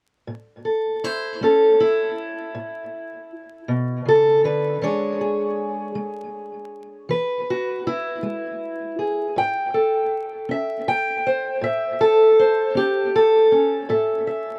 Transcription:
0, 0, Header, 1, 2, 480
1, 0, Start_track
1, 0, Key_signature, 3, "major"
1, 0, Tempo, 756620
1, 176, Time_signature, 12, 3, 24, 8
1, 9255, End_track
2, 0, Start_track
2, 0, Title_t, "Steel-string acoustic guitar"
2, 0, Program_c, 0, 25
2, 173, Note_on_c, 0, 45, 59
2, 412, Note_on_c, 0, 69, 43
2, 608, Note_off_c, 0, 45, 0
2, 659, Note_on_c, 0, 64, 73
2, 663, Note_off_c, 0, 69, 0
2, 663, Note_on_c, 0, 72, 75
2, 894, Note_on_c, 0, 57, 49
2, 899, Note_off_c, 0, 64, 0
2, 901, Note_off_c, 0, 72, 0
2, 904, Note_on_c, 0, 61, 57
2, 912, Note_on_c, 0, 69, 65
2, 1142, Note_off_c, 0, 61, 0
2, 1144, Note_on_c, 0, 64, 77
2, 1329, Note_off_c, 0, 57, 0
2, 1615, Note_on_c, 0, 45, 64
2, 1626, Note_off_c, 0, 69, 0
2, 2050, Note_off_c, 0, 45, 0
2, 2103, Note_off_c, 0, 64, 0
2, 2335, Note_on_c, 0, 47, 58
2, 2569, Note_off_c, 0, 47, 0
2, 2572, Note_on_c, 0, 49, 49
2, 2591, Note_on_c, 0, 69, 86
2, 2817, Note_off_c, 0, 49, 0
2, 2818, Note_on_c, 0, 50, 56
2, 2822, Note_off_c, 0, 69, 0
2, 2824, Note_on_c, 0, 71, 74
2, 3054, Note_off_c, 0, 50, 0
2, 3057, Note_on_c, 0, 52, 65
2, 3059, Note_on_c, 0, 56, 41
2, 3063, Note_off_c, 0, 71, 0
2, 3064, Note_on_c, 0, 62, 42
2, 3068, Note_on_c, 0, 73, 86
2, 3073, Note_on_c, 0, 68, 41
2, 3296, Note_off_c, 0, 68, 0
2, 3304, Note_on_c, 0, 68, 43
2, 3492, Note_off_c, 0, 52, 0
2, 3768, Note_off_c, 0, 56, 0
2, 3776, Note_on_c, 0, 56, 54
2, 4211, Note_off_c, 0, 56, 0
2, 4497, Note_on_c, 0, 52, 69
2, 4504, Note_off_c, 0, 73, 0
2, 4507, Note_on_c, 0, 71, 73
2, 4744, Note_off_c, 0, 68, 0
2, 4759, Note_on_c, 0, 66, 70
2, 4932, Note_off_c, 0, 52, 0
2, 4989, Note_off_c, 0, 66, 0
2, 4992, Note_on_c, 0, 64, 80
2, 5220, Note_on_c, 0, 56, 56
2, 5653, Note_off_c, 0, 56, 0
2, 5699, Note_off_c, 0, 64, 0
2, 5701, Note_on_c, 0, 68, 40
2, 5704, Note_off_c, 0, 71, 0
2, 5912, Note_off_c, 0, 68, 0
2, 5914, Note_off_c, 0, 62, 0
2, 5939, Note_on_c, 0, 45, 62
2, 5950, Note_on_c, 0, 79, 86
2, 6180, Note_on_c, 0, 69, 48
2, 6372, Note_off_c, 0, 45, 0
2, 6425, Note_off_c, 0, 79, 0
2, 6653, Note_on_c, 0, 61, 57
2, 6668, Note_on_c, 0, 76, 67
2, 6900, Note_off_c, 0, 76, 0
2, 6902, Note_on_c, 0, 79, 85
2, 7088, Note_off_c, 0, 61, 0
2, 7140, Note_off_c, 0, 79, 0
2, 7147, Note_on_c, 0, 72, 70
2, 7368, Note_on_c, 0, 45, 71
2, 7382, Note_off_c, 0, 72, 0
2, 7382, Note_on_c, 0, 76, 72
2, 7615, Note_off_c, 0, 76, 0
2, 7617, Note_off_c, 0, 69, 0
2, 7617, Note_on_c, 0, 69, 84
2, 7804, Note_off_c, 0, 45, 0
2, 7862, Note_on_c, 0, 72, 73
2, 8088, Note_on_c, 0, 61, 65
2, 8099, Note_off_c, 0, 72, 0
2, 8101, Note_on_c, 0, 67, 84
2, 8335, Note_off_c, 0, 69, 0
2, 8337, Note_off_c, 0, 67, 0
2, 8346, Note_on_c, 0, 69, 87
2, 8522, Note_off_c, 0, 61, 0
2, 8576, Note_on_c, 0, 61, 46
2, 8808, Note_off_c, 0, 69, 0
2, 8812, Note_on_c, 0, 45, 70
2, 8816, Note_on_c, 0, 69, 46
2, 8819, Note_on_c, 0, 76, 44
2, 9051, Note_off_c, 0, 76, 0
2, 9053, Note_on_c, 0, 76, 50
2, 9242, Note_off_c, 0, 45, 0
2, 9255, Note_off_c, 0, 61, 0
2, 9255, Note_off_c, 0, 69, 0
2, 9255, Note_off_c, 0, 76, 0
2, 9255, End_track
0, 0, End_of_file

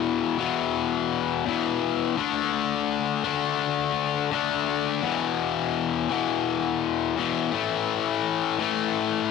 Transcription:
0, 0, Header, 1, 2, 480
1, 0, Start_track
1, 0, Tempo, 713436
1, 1465, Time_signature, 4, 2, 24, 8
1, 6260, End_track
2, 0, Start_track
2, 0, Title_t, "Distorted electric guitar"
2, 0, Program_c, 0, 30
2, 0, Note_on_c, 0, 40, 83
2, 0, Note_on_c, 0, 47, 80
2, 0, Note_on_c, 0, 52, 85
2, 248, Note_off_c, 0, 40, 0
2, 251, Note_off_c, 0, 52, 0
2, 254, Note_off_c, 0, 47, 0
2, 259, Note_on_c, 0, 52, 81
2, 272, Note_on_c, 0, 47, 65
2, 284, Note_on_c, 0, 40, 49
2, 967, Note_off_c, 0, 52, 0
2, 970, Note_off_c, 0, 40, 0
2, 974, Note_off_c, 0, 47, 0
2, 979, Note_on_c, 0, 40, 73
2, 990, Note_on_c, 0, 47, 71
2, 1001, Note_on_c, 0, 52, 69
2, 1447, Note_off_c, 0, 40, 0
2, 1453, Note_off_c, 0, 47, 0
2, 1456, Note_on_c, 0, 50, 79
2, 1459, Note_off_c, 0, 52, 0
2, 1470, Note_on_c, 0, 57, 86
2, 1479, Note_on_c, 0, 62, 90
2, 2167, Note_off_c, 0, 50, 0
2, 2171, Note_off_c, 0, 62, 0
2, 2174, Note_off_c, 0, 57, 0
2, 2179, Note_on_c, 0, 62, 67
2, 2190, Note_on_c, 0, 57, 64
2, 2201, Note_on_c, 0, 50, 59
2, 2889, Note_off_c, 0, 62, 0
2, 2891, Note_off_c, 0, 50, 0
2, 2894, Note_off_c, 0, 57, 0
2, 2899, Note_on_c, 0, 50, 67
2, 2914, Note_on_c, 0, 57, 71
2, 2923, Note_on_c, 0, 62, 65
2, 3369, Note_off_c, 0, 50, 0
2, 3376, Note_off_c, 0, 57, 0
2, 3378, Note_on_c, 0, 40, 93
2, 3381, Note_off_c, 0, 62, 0
2, 3390, Note_on_c, 0, 47, 87
2, 3401, Note_on_c, 0, 52, 90
2, 4088, Note_off_c, 0, 40, 0
2, 4094, Note_off_c, 0, 47, 0
2, 4098, Note_off_c, 0, 52, 0
2, 4101, Note_on_c, 0, 52, 68
2, 4114, Note_on_c, 0, 47, 64
2, 4123, Note_on_c, 0, 40, 59
2, 4814, Note_off_c, 0, 40, 0
2, 4815, Note_off_c, 0, 47, 0
2, 4822, Note_on_c, 0, 40, 57
2, 4836, Note_on_c, 0, 47, 66
2, 4841, Note_off_c, 0, 52, 0
2, 4844, Note_on_c, 0, 52, 74
2, 5050, Note_off_c, 0, 40, 0
2, 5056, Note_off_c, 0, 47, 0
2, 5063, Note_on_c, 0, 45, 70
2, 5074, Note_off_c, 0, 52, 0
2, 5077, Note_on_c, 0, 52, 84
2, 5086, Note_on_c, 0, 57, 80
2, 5768, Note_off_c, 0, 45, 0
2, 5780, Note_off_c, 0, 57, 0
2, 5780, Note_on_c, 0, 45, 72
2, 5788, Note_off_c, 0, 52, 0
2, 5791, Note_on_c, 0, 52, 71
2, 5804, Note_on_c, 0, 57, 76
2, 6260, Note_off_c, 0, 45, 0
2, 6260, Note_off_c, 0, 52, 0
2, 6260, Note_off_c, 0, 57, 0
2, 6260, End_track
0, 0, End_of_file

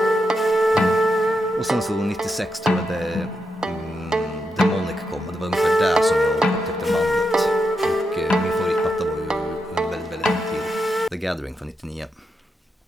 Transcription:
0, 0, Header, 1, 4, 480
1, 0, Start_track
1, 0, Tempo, 917431
1, 416, Time_signature, 2, 2, 24, 8
1, 900, Tempo, 963082
1, 2340, Tempo, 924499
1, 4260, Tempo, 974026
1, 5625, End_track
2, 0, Start_track
2, 0, Title_t, "Shakuhachi"
2, 0, Program_c, 0, 77
2, 0, Note_on_c, 0, 69, 93
2, 175, Note_off_c, 0, 69, 0
2, 187, Note_on_c, 0, 69, 98
2, 1123, Note_off_c, 0, 69, 0
2, 2829, Note_on_c, 0, 69, 91
2, 3045, Note_on_c, 0, 70, 97
2, 3053, Note_off_c, 0, 69, 0
2, 3257, Note_off_c, 0, 70, 0
2, 3257, Note_on_c, 0, 70, 67
2, 3292, Note_off_c, 0, 70, 0
2, 3502, Note_on_c, 0, 70, 93
2, 3743, Note_on_c, 0, 69, 86
2, 3751, Note_off_c, 0, 70, 0
2, 3981, Note_off_c, 0, 69, 0
2, 3984, Note_on_c, 0, 67, 73
2, 4104, Note_on_c, 0, 69, 79
2, 4112, Note_off_c, 0, 67, 0
2, 4961, Note_off_c, 0, 69, 0
2, 5215, Note_on_c, 0, 69, 87
2, 5625, Note_off_c, 0, 69, 0
2, 5625, End_track
3, 0, Start_track
3, 0, Title_t, "Shamisen"
3, 0, Program_c, 1, 106
3, 0, Note_on_c, 1, 55, 77
3, 155, Note_off_c, 1, 55, 0
3, 157, Note_on_c, 1, 57, 73
3, 396, Note_off_c, 1, 57, 0
3, 402, Note_on_c, 1, 57, 71
3, 885, Note_off_c, 1, 57, 0
3, 887, Note_on_c, 1, 55, 62
3, 1132, Note_off_c, 1, 55, 0
3, 1136, Note_on_c, 1, 57, 54
3, 1362, Note_off_c, 1, 57, 0
3, 1368, Note_on_c, 1, 57, 73
3, 1849, Note_off_c, 1, 57, 0
3, 1851, Note_on_c, 1, 55, 59
3, 2094, Note_off_c, 1, 55, 0
3, 2096, Note_on_c, 1, 57, 69
3, 2334, Note_off_c, 1, 57, 0
3, 2340, Note_on_c, 1, 57, 79
3, 2815, Note_off_c, 1, 57, 0
3, 2817, Note_on_c, 1, 55, 70
3, 3041, Note_off_c, 1, 55, 0
3, 3043, Note_on_c, 1, 57, 78
3, 3272, Note_off_c, 1, 57, 0
3, 3278, Note_on_c, 1, 57, 89
3, 3756, Note_off_c, 1, 57, 0
3, 3758, Note_on_c, 1, 55, 77
3, 4009, Note_off_c, 1, 55, 0
3, 4013, Note_on_c, 1, 57, 68
3, 4259, Note_off_c, 1, 57, 0
3, 4269, Note_on_c, 1, 57, 73
3, 4739, Note_off_c, 1, 57, 0
3, 4751, Note_on_c, 1, 55, 55
3, 4980, Note_off_c, 1, 55, 0
3, 4982, Note_on_c, 1, 57, 60
3, 5215, Note_off_c, 1, 57, 0
3, 5221, Note_on_c, 1, 57, 74
3, 5625, Note_off_c, 1, 57, 0
3, 5625, End_track
4, 0, Start_track
4, 0, Title_t, "Taiko and cinematic ensemble drums"
4, 406, Note_on_c, 9, 37, 57
4, 406, Note_on_c, 9, 48, 59
4, 459, Note_off_c, 9, 37, 0
4, 459, Note_off_c, 9, 48, 0
4, 1372, Note_on_c, 9, 37, 60
4, 1372, Note_on_c, 9, 48, 57
4, 1422, Note_off_c, 9, 37, 0
4, 1422, Note_off_c, 9, 48, 0
4, 1617, Note_on_c, 9, 48, 43
4, 1666, Note_off_c, 9, 48, 0
4, 2333, Note_on_c, 9, 37, 58
4, 2333, Note_on_c, 9, 48, 57
4, 2384, Note_off_c, 9, 37, 0
4, 2384, Note_off_c, 9, 48, 0
4, 3287, Note_on_c, 9, 37, 63
4, 3287, Note_on_c, 9, 48, 59
4, 3339, Note_off_c, 9, 37, 0
4, 3339, Note_off_c, 9, 48, 0
4, 3527, Note_on_c, 9, 48, 48
4, 3579, Note_off_c, 9, 48, 0
4, 4257, Note_on_c, 9, 37, 56
4, 4257, Note_on_c, 9, 48, 58
4, 4307, Note_off_c, 9, 37, 0
4, 4307, Note_off_c, 9, 48, 0
4, 4492, Note_on_c, 9, 37, 40
4, 4542, Note_off_c, 9, 37, 0
4, 5221, Note_on_c, 9, 37, 66
4, 5221, Note_on_c, 9, 48, 66
4, 5270, Note_off_c, 9, 37, 0
4, 5270, Note_off_c, 9, 48, 0
4, 5625, End_track
0, 0, End_of_file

